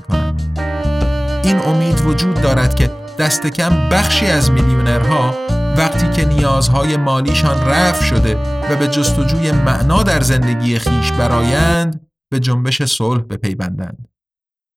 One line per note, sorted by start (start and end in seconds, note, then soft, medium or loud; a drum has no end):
0.11 0.81 D#2 loud
0.11 0.29 D#4 loud
0.11 closed hi-hat medium
0.39 closed hi-hat medium
0.56 1.50 D4 loud
0.56 0.79 D#4 medium
0.56 0.80 G4 medium
0.56 0.80 A#4 medium
0.56 closed hi-hat medium
0.84 1.01 D2 loud
0.84 closed hi-hat medium
1.01 1.44 C2 medium
1.01 kick loud
1.01 cross-stick loud
1.01 closed hi-hat loud
1.28 closed hi-hat medium
1.46 1.95 C4 loud
1.46 1.69 D#4 medium
1.46 1.69 G4 medium
1.46 1.70 A#4 medium
1.46 closed hi-hat medium
1.74 closed hi-hat soft
1.90 2.17 A#1 medium
1.90 2.39 A#3 loud
1.90 closed hi-hat medium
2.18 closed hi-hat medium
2.35 2.62 A#1 medium
2.35 2.58 D4 medium
2.35 3.26 D4 medium
2.35 2.59 F4 medium
2.35 2.59 A#4 medium
2.35 closed hi-hat medium
2.63 2.80 C2 medium
2.63 closed hi-hat medium
2.80 kick loud
2.80 cross-stick loud
2.80 closed hi-hat medium
3.08 closed hi-hat soft
3.24 3.48 D4 medium
3.24 3.48 F4 medium
3.24 3.49 A#4 medium
3.24 closed hi-hat medium
3.52 muted clean electric guitar stroke soft
3.52 closed hi-hat soft
3.70 4.39 D#2 loud
3.70 4.17 D#4 loud
3.70 closed hi-hat medium
3.97 closed hi-hat medium
4.14 4.44 D4 loud
4.14 4.37 D#4 medium
4.14 4.38 G4 medium
4.14 4.38 A#4 medium
4.14 closed hi-hat medium
4.42 4.59 D2 medium
4.42 5.06 A#3 medium
4.42 closed hi-hat soft
4.58 5.02 C2 medium
4.58 kick loud
4.58 cross-stick loud
4.58 closed hi-hat loud
4.86 closed hi-hat medium
5.03 5.50 C4 loud
5.03 5.27 D#4 medium
5.03 5.27 G4 medium
5.03 5.27 A#4 medium
5.03 closed hi-hat medium
5.32 closed hi-hat soft
5.48 5.75 A#1 medium
5.48 6.83 D4 loud
5.48 closed hi-hat loud
5.76 closed hi-hat medium
5.93 6.20 A#1 medium
5.93 6.16 D4 medium
5.93 6.17 F4 medium
5.93 6.17 A#4 medium
5.93 closed hi-hat medium
6.21 6.38 C2 medium
6.21 closed hi-hat soft
6.38 6.81 A#1 medium
6.38 kick loud
6.38 cross-stick loud
6.38 closed hi-hat medium
6.66 closed hi-hat soft
6.82 7.05 D4 medium
6.82 7.06 F4 medium
6.82 7.07 A#4 medium
6.82 closed hi-hat medium
7.10 muted clean electric guitar stroke soft
7.10 closed hi-hat soft
7.28 7.97 D#2 loud
7.28 8.19 D#4 loud
7.28 closed hi-hat medium
7.28 cowbell medium
7.28 vibraslap medium
7.56 closed hi-hat medium
7.71 7.95 D#4 medium
7.71 7.95 G4 medium
7.71 7.96 A#4 medium
7.71 closed hi-hat medium
8.00 8.17 D2 medium
8.00 closed hi-hat medium
8.17 8.60 C2 medium
8.17 10.41 D4 loud
8.17 kick loud
8.17 cross-stick loud
8.17 closed hi-hat loud
8.45 closed hi-hat medium
8.61 8.85 D#4 medium
8.61 8.85 G4 medium
8.61 8.86 A#4 medium
8.61 open hi-hat medium
8.91 closed hi-hat soft
9.06 9.33 A#1 loud
9.06 closed hi-hat loud
9.06 cowbell medium
9.35 closed hi-hat medium
9.51 9.78 A#1 medium
9.51 9.75 D4 medium
9.51 9.75 F4 medium
9.51 9.75 A#4 medium
9.51 closed hi-hat medium
9.80 9.96 C2 medium
9.80 closed hi-hat medium
9.96 10.40 A#1 medium
9.96 kick loud
9.96 cross-stick loud
9.96 closed hi-hat medium
10.24 closed hi-hat soft
10.41 10.64 D4 medium
10.41 10.65 F4 medium
10.41 10.65 A#4 medium
10.41 closed hi-hat medium
10.68 muted clean electric guitar stroke medium
10.68 closed hi-hat soft
10.86 11.55 D#2 loud
10.86 11.33 G4 loud
10.86 closed hi-hat medium
10.86 cowbell medium
11.14 closed hi-hat soft
11.31 11.54 D#4 medium
11.31 11.75 F4 loud
11.31 11.54 G4 medium
11.31 11.55 A#4 medium
11.31 closed hi-hat medium
11.59 11.75 D2 medium
11.59 closed hi-hat medium